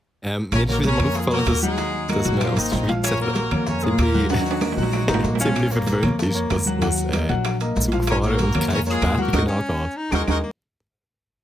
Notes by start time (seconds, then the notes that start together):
0.52 A#1 C#4 A#4 C#5, high bongo, high conga, high timbale, claves, maracas
0.68 A#3 F#4 A#4 C#5, high conga
0.83 C#4 A#4 C#5, high bongo, high conga, high timbale, maracas
0.99 F2 A#3 A#4 C#5, high conga, low conga, high timbale, claves, maracas
1.14 G#3 F4 G#4, high bongo, high conga, maracas
1.31 A#3 F#4 A#4 C#5, high conga, maracas
1.46 D#2, high bongo, low bongo, high conga, high timbale, low timbale, claves, maracas
1.62 F#3 G#3 D#4 F#4 G#4 F#5, high conga, maracas
1.77 F#3 F#4 F#5, high bongo, high timbale, maracas
1.94 high bongo, high conga
2.09 F#3 A#3 D#4 F#4 A#4 D#5, high bongo, high conga, high timbale, claves, maracas
2.25 A#1 F#3 F#4 F#5, high conga, high timbale, maracas
2.40 F3 A#3 F4, high bongo, high conga, high timbale, claves, maracas
2.56 G#1 D#3 A#3 C4 D#4 A#4 D#5, high conga, high timbale, maracas
2.72 A#1, high bongo, low bongo, high conga, low timbale, maracas
2.88 F3 F4 F5, high bongo, high conga, high timbale, maracas
3.03 C#4 A#4 C#5, high bongo, high conga, high timbale, claves, maracas
3.20 A#3 F#4 A#4 C#5, high conga
3.35 high bongo, high conga, high timbale, maracas
3.51 F2 A#3 A#4 C#5, high conga, low conga, high timbale, claves, maracas
3.67 C#4 A#4 C#5, high bongo, high conga, low conga, maracas
3.83 G#3 A#3 F4 G#4 A#4 C#5, high conga
3.98 D#2 A#3 F4 A#4, high bongo, low bongo, high conga, high timbale, claves, maracas
4.14 F#3 F#4 F#5, high conga, maracas
4.29 F#3 D#4 F#4 F#5, high bongo, high conga, high timbale, maracas
4.41 high timbale
4.46 high bongo, high conga, maracas
4.51 high timbale
4.61 A#3 A#4 D#5, high bongo, high conga, high timbale, claves, maracas
4.72 low timbale
4.76 A#1 F#3 D#4 F#4 F#5, high bongo, high conga, maracas
4.83 low timbale
4.92 high bongo, high conga, low timbale, claves, maracas
5.08 G#1 A#3 D#4 A#4 D#5, high bongo, high conga, maracas
5.14 low timbale
5.23 A#1 A#3, high bongo, high conga, low timbale, maracas
5.35 low timbale
5.39 F3 C#4 F4 F5, low bongo, high conga, maracas
5.46 low timbale
5.56 high bongo, high timbale, claves, maracas
5.71 A#3 A#4 C#5, high conga, maracas
5.87 high bongo, high conga, high timbale, maracas
6.03 F2 A#3 A#4 C#5, high conga, low conga, high timbale, claves, maracas
6.18 A#3, high bongo, high conga, maracas
6.34 A#3 A#4 C#5, high conga
6.50 D#2, high bongo, low bongo, high conga, high timbale, low timbale, claves, maracas
6.66 F#3 F#4 F#5, high conga, maracas
6.82 F#3 F#4 F#5, high bongo, high timbale, maracas
6.97 high bongo, high conga, maracas
7.13 A#3 A#4 D#5, high bongo, high conga, high timbale, claves, maracas
7.29 A#1 F#3 F#4 F#5, high bongo, high conga, high timbale, maracas
7.45 high bongo, high conga, high timbale, claves, maracas
7.60 A#3 A#4 D#5, high conga, high timbale, maracas
7.76 A#1, high bongo, low bongo, high conga, maracas
7.92 F3 F4 F5, high bongo, high conga, high timbale, maracas
8.07 C#4 A#4 C#5, high bongo, high conga, high timbale, claves, maracas
8.23 A#3 F#4 A#4 C#5, high conga, maracas
8.39 high bongo, high conga, high timbale, maracas
8.54 F2 A#3 A#4 C#5, high conga, low conga, high timbale, claves, maracas
8.70 C#4 A#4 C#5, high bongo, high conga, low conga, maracas
8.86 G#3 A#3 F4 G#4 A#4 C#5, high conga, maracas
9.01 D#2, high bongo, low bongo, high conga, high timbale, claves, maracas
9.18 F#3 A#3 F#4 A#4 F#5, high conga, maracas
9.33 D#2 D#4 F#4 A#4 D#5, high bongo, high conga, high timbale, claves, maracas
9.48 C#4
9.97 D#4
10.12 D#2 G#3 D#4 F#4 A#4 D#5, high bongo, high conga, high timbale, claves, maracas
10.27 D#2 D#4 F#4 A#4 D#5, high bongo, high conga, high timbale, claves, maracas
10.44 A#3